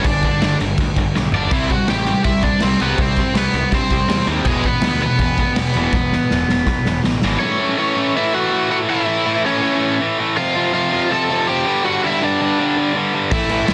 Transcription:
0.04 picked electric bass G1, distorted electric guitar G2 D3, overdriven electric guitar D4 D5, kick, crash
0.22 distorted electric guitar G2 D3, kick, crash
0.42 picked electric bass G1, distorted electric guitar G2 D3, snare, crash
0.60 picked electric bass G1, distorted electric guitar G2 D3, crash
0.78 picked electric bass D2, distorted electric guitar G2 D3, kick, crash
0.96 picked electric bass G1, distorted electric guitar G2 D3, kick, crash
1.15 picked electric bass B1, distorted electric guitar G2 D3, snare
1.32 picked electric bass G1, distorted electric guitar G2 D3 G3, overdriven electric guitar D4 D5, floor tom
1.51 picked electric bass C2, distorted electric guitar C3 G3 C4, overdriven electric guitar E4 E5, kick, crash
1.70 distorted electric guitar C3 G3, overdriven electric guitar F#4 F#5, kick, crash
1.88 picked electric bass A1, distorted electric guitar C3 G3, overdriven electric guitar G4 G5, snare, crash
2.06 distorted electric guitar C3 G3, crash
2.24 picked electric bass C2, distorted electric guitar C3 G3, overdriven electric guitar E4 E5, kick, crash
2.42 distorted electric guitar C3 G3, overdriven electric guitar D4 D5, kick, crash
2.60 picked electric bass C2, distorted electric guitar C3 G3, overdriven electric guitar C4 C5, snare, crash
2.80 picked electric bass C2, distorted electric guitar C3 G3 C4, overdriven electric guitar B3 B4, crash
2.98 picked electric bass C2, distorted electric guitar C3 G3, overdriven electric guitar C4 C5, kick, crash
3.16 distorted electric guitar C3 G3, kick, crash
3.34 picked electric bass C2, distorted electric guitar C3 G3, overdriven electric guitar B3 B4, snare, crash
3.53 picked electric bass C2, distorted electric guitar C3 G3, crash
3.71 picked electric bass G2, distorted electric guitar C3 G3, overdriven electric guitar C4 C5, kick, crash
3.90 picked electric bass C2, distorted electric guitar C3 G3, kick, crash
4.08 picked electric bass E2, distorted electric guitar C3 G3, snare, crash
4.27 picked electric bass D#2, distorted electric guitar C3 G3 C4, crash
4.45 picked electric bass E1, distorted electric guitar E2 B2, overdriven electric guitar G#3 G#4, kick, crash
4.49 distorted electric guitar E3
4.64 distorted electric guitar E2 B2, overdriven electric guitar B3 B4, kick, crash
4.81 picked electric bass D2, distorted electric guitar E2 B2, snare, crash
5.01 distorted electric guitar E2 B2, overdriven electric guitar B3 B4, crash
5.18 picked electric bass E1, distorted electric guitar E2 B2, kick, crash
5.37 distorted electric guitar E2 B2, kick, crash
5.56 picked electric bass E1, distorted electric guitar E2 B2, snare, crash
5.74 picked electric bass E1, distorted electric guitar E2 B2 E3, crash
5.92 picked electric bass E1, distorted electric guitar E2 B2, kick, snare
6.12 distorted electric guitar E2 B2, snare
6.30 picked electric bass E1, distorted electric guitar E2 B2, snare
6.49 picked electric bass E1, distorted electric guitar E2 B2, snare
6.66 picked electric bass B1, distorted electric guitar E2 B2, kick, snare
6.85 picked electric bass E1, distorted electric guitar E2 B2, snare
7.04 picked electric bass A1, distorted electric guitar E2 B2, snare
7.22 picked electric bass G#1, distorted electric guitar E2 B2 E3, snare
7.40 distorted electric guitar A2 E3 A3, overdriven electric guitar C#4 C#5
7.59 distorted electric guitar A2 E3 A3
7.78 distorted electric guitar A2 E3 A3, overdriven electric guitar C#4 C#5
7.96 distorted electric guitar A2 E3 A3
8.15 distorted electric guitar A2 E3 A3, overdriven electric guitar E4 E5
8.34 distorted electric guitar A2 E3 A3, overdriven electric guitar F#4 F#5
8.52 distorted electric guitar A2 E3 A3
8.70 distorted electric guitar A2 E3 A3, overdriven electric guitar F#4 F#5
8.88 distorted electric guitar A2 E3 A3, overdriven electric guitar E4 E5
9.07 distorted electric guitar A2 E3 A3
9.26 distorted electric guitar A2 E3 A3
9.45 distorted electric guitar A2 E3 A3, overdriven electric guitar C#4 C#5
9.62 distorted electric guitar A2 E3 A3
9.80 distorted electric guitar A2 E3 A3
10.01 distorted electric guitar A2 E3 A3
10.18 distorted electric guitar A2 E3 A3
10.37 distorted electric guitar F2 C3 F3, overdriven electric guitar F4 F5
10.56 distorted electric guitar F2 C3 F3
10.73 distorted electric guitar F2 C3 F3, overdriven electric guitar F4 F5
10.92 distorted electric guitar F2 C3 F3
11.10 distorted electric guitar F2 C3 F3, overdriven electric guitar A4 A5
11.30 distorted electric guitar F2 C3 F3
11.47 distorted electric guitar F2 C3 F3, overdriven electric guitar G4 G5
11.66 distorted electric guitar G2 D3 G3
11.84 distorted electric guitar G2 D3 G3, overdriven electric guitar F#4 F#5
12.04 distorted electric guitar G2 D3 G3, overdriven electric guitar E4 E5
12.22 distorted electric guitar G2 D3 G3, overdriven electric guitar D4 D5
12.41 distorted electric guitar G2 D3 G3
12.59 distorted electric guitar G2 D3 G3
12.77 distorted electric guitar G2 D3 G3
12.96 distorted electric guitar G2 D3 G3
13.14 distorted electric guitar G2 D3 G3
13.31 picked electric bass A1, distorted electric guitar A2 E3 A3, overdriven electric guitar E4 E5, kick, crash
13.49 picked electric bass A1, distorted electric guitar A2 E3 A3, crash
13.67 distorted electric guitar A2 E3, overdriven electric guitar A3 E4 E5, snare, crash

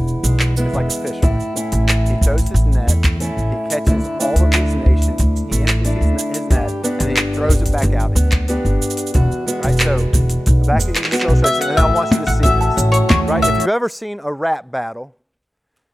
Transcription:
Already playing: upright bass E1, steel-string acoustic guitar E2 G#3 B3 E4
0.08 shaker
0.23 upright bass B1, steel-string acoustic guitar G#3, shaker
0.40 clap, shaker
0.57 steel-string acoustic guitar G#3 B3 E4, shaker
0.73 upright bass E1, shaker
0.90 shaker
1.07 shaker
1.22 upright bass A1, steel-string acoustic guitar A2 E4, kick, open hi-hat, shaker
1.40 shaker
1.56 steel-string acoustic guitar A3 C#4 E4, shaker
1.72 upright bass A1, open hi-hat, shaker
1.89 clap, open hi-hat, shaker
2.06 shaker
2.21 upright bass A1, kick, shaker
2.38 kick, open hi-hat, shaker
2.46 open hi-hat
2.54 upright bass A1, shaker
2.72 shaker
2.87 upright bass E2, steel-string acoustic guitar A3, shaker
3.04 kick, clap, open hi-hat, shaker
3.20 steel-string acoustic guitar A3 C#4 E4, open hi-hat, shaker
3.37 upright bass A1, shaker
3.70 open hi-hat, shaker
3.86 upright bass D2, steel-string acoustic guitar D3 E4, kick, open hi-hat, shaker
4.04 shaker
4.20 steel-string acoustic guitar A3 D4 E4, shaker
4.36 upright bass D2, open hi-hat, shaker
4.53 clap, open hi-hat, shaker
4.70 shaker
4.86 upright bass D2, kick
5.02 open hi-hat, shaker
5.18 upright bass D2, kick, open hi-hat, shaker
5.36 shaker
5.51 upright bass A1, steel-string acoustic guitar A3, shaker
5.68 clap, open hi-hat, shaker
5.84 steel-string acoustic guitar A3 D4 E4, open hi-hat, shaker
6.01 upright bass D2, shaker
6.19 shaker
6.34 open hi-hat, shaker
6.50 upright bass G1, steel-string acoustic guitar G2 G4, kick, open hi-hat, shaker
6.68 shaker
6.83 steel-string acoustic guitar B3 D4 G4, shaker
7.00 upright bass G1, open hi-hat, shaker
7.17 clap, open hi-hat, shaker
7.34 shaker
7.49 upright bass G1, kick, shaker
7.66 kick, open hi-hat, shaker
7.72 shaker
7.78 shaker
7.82 upright bass G1, open hi-hat, shaker
8.00 shaker
8.15 upright bass D2, steel-string acoustic guitar B3, shaker
8.32 kick, clap, open hi-hat
8.48 steel-string acoustic guitar B3 D4 G4, open hi-hat, shaker
8.65 upright bass G1, shaker
8.82 shaker
8.90 shaker
8.97 open hi-hat, shaker
9.07 shaker
9.14 upright bass E1, steel-string acoustic guitar E2 F#4, kick, open hi-hat, shaker
9.32 shaker
9.46 steel-string acoustic guitar G#3 B3 F#4, shaker
9.63 upright bass E1, open hi-hat, shaker
9.68 shaker
9.72 shaker
9.77 clap, open hi-hat, shaker
9.81 shaker
9.98 shaker
10.13 upright bass E1, kick, shaker
10.30 open hi-hat, shaker
10.46 upright bass B1, kick, open hi-hat, shaker
10.64 shaker
10.78 upright bass E1, steel-string acoustic guitar G#3, shaker
10.95 clap, open hi-hat, shaker
11.04 clap
11.12 steel-string acoustic guitar G#3 B3 F#4, clap, open hi-hat, shaker
11.20 clap
11.28 upright bass B1, shaker
11.44 mandolin E5, shaker
11.55 shaker
11.61 mandolin F#5, open hi-hat
11.77 upright bass A1, steel-string acoustic guitar A2, ambient pad A3, music box A4, mandolin E5, kick, open hi-hat, shaker
11.96 shaker
12.12 ambient pad E4, percussion blips, shaker
12.27 upright bass A1, ambient pad F#4, mandolin F#5, open hi-hat, shaker
12.43 steel-string acoustic guitar A3 C#4 F#4, ambient pad C#5, mandolin E5, kick, open hi-hat, shaker
12.61 music box A5, shaker
12.77 upright bass A1, music box C#5, shaker
12.92 mandolin C#5, music box C#5, open hi-hat, shaker
13.09 upright bass E2, steel-string acoustic guitar C#4, mandolin C#5, kick, clap, open hi-hat, percussion blips, shaker
13.28 shaker
13.42 upright bass A1, music box A4, mandolin E5, shaker
13.60 open hi-hat, shaker

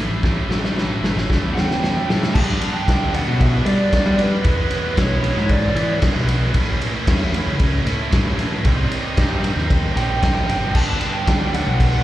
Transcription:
Already playing: distorted electric guitar A2 E3 A3 C#4 E4
0.09 picked electric bass A1
0.23 picked electric bass A1, distorted electric guitar A2 E3 A3 C#4 E4, kick, snare
0.49 picked electric bass A1, distorted electric guitar A2 E3 A3 C#4 E4, snare
0.65 snare
0.76 distorted electric guitar A2 E3 A3 C#4 E4, snare
1.02 picked electric bass A1, distorted electric guitar A2 E3 A3 C#4 E4, snare
1.16 picked electric bass G1, snare
1.29 distorted electric guitar A2 E3 A3 C#4 E4, kick, snare
1.43 picked electric bass E2
1.55 distorted electric guitar A2 E3 A3 C#4 E4, lead electric guitar G5, snare
1.71 snare
1.81 distorted electric guitar A2 E3 A3 C#4 E4, snare
2.08 distorted electric guitar A2 E3 A3 C#4 E4, picked electric bass A2, snare
2.23 snare
2.34 distorted electric guitar G2 D3 G3 B3 D4, picked electric bass G2, lead electric guitar A5, kick, crash
2.61 distorted electric guitar G3 B3 D4, ride
2.74 lead electric guitar G5
2.87 picked electric bass D2, distorted electric guitar G2 D3 G3 B3 D4, kick, snare, ride
3.14 distorted electric guitar G3 B3 D4, lead electric guitar F#5, ride
3.28 picked electric bass B2
3.40 lead electric guitar E5, kick, ride
3.66 picked electric bass G3, distorted electric guitar G3 B3 D4, lead electric guitar D5, ride
3.92 distorted electric guitar G2 D3 G3 B3 D4, kick, snare, ride
4.06 picked electric bass G3
4.18 distorted electric guitar G3 B3 D4, lead electric guitar B4, ride
4.44 picked electric bass E2, distorted electric guitar E3 G#3 B3 E4, kick, ride
4.71 distorted electric guitar G#3 B3 E4, ride
4.97 picked electric bass B1, distorted electric guitar E3 G#3 B3 E4, lead electric guitar C#5, kick, snare, ride
5.23 distorted electric guitar G#3 B3 E4, ride
5.37 picked electric bass G#2, snare
5.49 lead electric guitar D5, kick, ride
5.75 picked electric bass E3, distorted electric guitar G#3 B3 E4, ride
6.01 distorted electric guitar E3 G#3 B3 E4, kick, snare, ride
6.15 picked electric bass B1
6.28 distorted electric guitar G#3 B3 E4, ride
6.54 picked electric bass A1, distorted electric guitar A2 E3 A3 C#4 E4, kick, ride
6.80 distorted electric guitar A3 C#4 E4, ride
7.06 picked electric bass E2, distorted electric guitar A2 E3 A3 C#4 E4, kick, snare, ride
7.32 distorted electric guitar A3 C#4 E4, ride
7.47 picked electric bass C#2
7.59 kick, ride
7.86 picked electric bass A2, distorted electric guitar A3 C#4 E4, ride
8.12 distorted electric guitar A2 E3 A3 C#4 E4, kick, snare, ride
8.25 picked electric bass A2
8.38 distorted electric guitar A3 C#4 E4, ride
8.65 picked electric bass C2, distorted electric guitar C3 G3 C4 D#4, kick, ride
8.91 distorted electric guitar G3 C4 D#4, ride
9.17 picked electric bass G2, distorted electric guitar C3 G3 C4 D#4, kick, snare, ride
9.43 distorted electric guitar G3 C4 D#4, ride
9.56 picked electric bass D#2, snare
9.70 kick, ride
9.95 picked electric bass A#1, distorted electric guitar G3 C4 D#4, lead electric guitar G5, ride
10.22 picked electric bass A1, distorted electric guitar C3 G3 C4 D#4, kick, snare, ride
10.48 picked electric bass G1, distorted electric guitar G3 C4 D#4, ride
10.74 picked electric bass G1, distorted electric guitar G2 D3 G3 B3 D4, lead electric guitar A5, kick, crash
11.00 distorted electric guitar G3 B3 D4, ride
11.13 lead electric guitar G5
11.26 picked electric bass D2, distorted electric guitar G2 D3 G3 B3 D4, kick, snare, ride
11.52 distorted electric guitar G3 B3 D4, lead electric guitar F#5, ride
11.66 picked electric bass B1
11.80 kick, ride

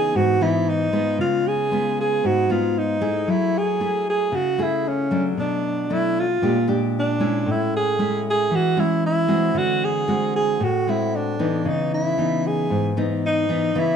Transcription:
Already playing: nylon-string guitar C#3 E3 B3 D#4, alto saxophone G#4
0.15 nylon-string guitar G#2, alto saxophone F#4
0.41 nylon-string guitar E3 B3 D#4, alto saxophone E4
0.69 alto saxophone D#4
0.93 nylon-string guitar G#3 B3 F4
1.19 nylon-string guitar C#3, alto saxophone F4
1.48 alto saxophone G#4
1.71 nylon-string guitar G#3 B3 F4
2.01 alto saxophone G#4
2.24 nylon-string guitar G#2, alto saxophone F#4
2.49 nylon-string guitar G#3 B3 F4, alto saxophone F4
2.78 alto saxophone D#4
3.01 nylon-string guitar A3 E4 G#4
3.28 nylon-string guitar F#3, alto saxophone E4
3.58 alto saxophone G#4
3.80 nylon-string guitar A3 E4 G#4
4.10 alto saxophone G#4
4.32 nylon-string guitar C#3, alto saxophone F#4
4.58 nylon-string guitar A3 E4 G#4
4.63 alto saxophone E4
4.88 alto saxophone C#4
5.11 nylon-string guitar F#3 A3 D4
5.37 nylon-string guitar B2, alto saxophone D4
5.90 nylon-string guitar F#3 A3 D4, alto saxophone E4
6.20 alto saxophone F4
6.42 nylon-string guitar A#2 G#3 D4 G4
6.67 nylon-string guitar G#3 D4 G4
7.00 alto saxophone D4
7.20 nylon-string guitar G#3 C#4 E4
7.46 nylon-string guitar A2
7.51 alto saxophone E4
7.77 alto saxophone G#4
7.99 nylon-string guitar G#3 C#4 E4
8.30 alto saxophone G#4
8.51 nylon-string guitar E3
8.56 alto saxophone F#4
8.77 nylon-string guitar G#3 C#4 E4, alto saxophone E4
9.06 alto saxophone E4
9.28 nylon-string guitar G#3 C4 F#4
9.54 nylon-string guitar D3, alto saxophone F#4
9.85 alto saxophone G#4
10.08 nylon-string guitar G#3 C4 F#4
10.36 alto saxophone G#4
10.60 nylon-string guitar A2, alto saxophone F#4
10.87 nylon-string guitar G#3 C4 F#4, alto saxophone E4
11.16 alto saxophone D4
11.39 nylon-string guitar E3 B3 D#4
11.65 nylon-string guitar C#3, alto saxophone D#4
11.94 alto saxophone E4
12.18 nylon-string guitar E3 B3 D#4
12.47 alto saxophone G#4
12.70 nylon-string guitar G#2
12.97 nylon-string guitar E3 B3 D#4
13.26 alto saxophone D#4
13.49 nylon-string guitar E3 B3 D#4
13.75 nylon-string guitar C#3 E3 B3, alto saxophone E4

